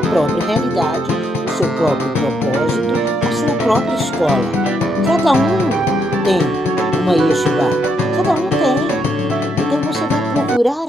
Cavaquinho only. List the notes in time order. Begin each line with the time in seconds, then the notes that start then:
0.02 F4 A4 C5 D#5
0.28 F4 A4 C5 D#5
0.40 F4 A4 C5 D#5
0.81 F4 A4 C5 D#5
0.93 A4 C5 D#5
1.09 F4 A4 C5 D#5
1.23 A4 C5 D#5
1.34 F4 A4 C5 D#5
1.47 F4 A4 C5 D#5
1.76 A4 C5 D#5
1.88 F4 A4 C5 D#5
1.99 A4 C5 D#5
2.15 A4 D5 F5 A#5
2.40 A4 D5 F5 A#5
2.53 A4 D5 F5 A#5
2.93 A4 D5 F5 A#5
3.05 D5 F5 A#5
3.21 A4 D5 F5 A#5
3.35 D5 F5 A#5
3.46 A4 D5 F5 A#5
3.59 A4 D5 F5 A#5
3.87 D5 F5 A#5
3.98 A4 D5 F5 A#5
4.10 D5 F5 A#5
4.26 D4 G4 B4 E5
4.51 D4 G4 B4 E5
4.63 D4 G4 B4 E5
5.05 D4 G4 B4 E5
5.18 G4 B4 E5
5.33 E4 A4 C#5 G5
5.46 A4 C#5 G5
5.57 E4 A4 C#5 G5
5.70 E4 A4 C#5 G5
5.99 A4 C#5 G5
6.12 E4 A4 C#5 G5
6.24 A4 G5
6.40 F#4 A4 C#5 D5
6.64 F#4 A4 C#5 D5
6.77 F#4 A4 C#5 D5
7.17 F#4 A4 C#5 D5
7.29 A4 C#5 D5
7.44 F#4 A4 C#5 D5
7.59 A4 C#5 D5
7.71 F#4 A4 C#5 D5
7.82 F#4 A4 C#5 D5
8.11 A4 C#5 D5
8.23 F#4 A4 C#5 D5
8.35 A4 C#5 D5
8.51 F#4 A4 C#5 D5
8.77 F#4 A4 C#5 D5
8.89 F#4 A4 C#5 D5
9.30 F#4 A4 C#5 D5
9.42 A4 C#5 D5
9.57 F#4 A4 C#5 D5
9.71 A4 C#5 D5
9.82 F#4 A4 C#5 D5
9.95 F#4 A4 C#5 D5
10.24 A4 C#5 D5
10.35 F#4 A4 C#5 D5
10.48 A4 C#5 D5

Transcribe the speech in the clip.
própria realidade, o seu próprio propósito, a sua própria escola. Cada um tem uma yeshiva. Cada um tem. Então você vai procurar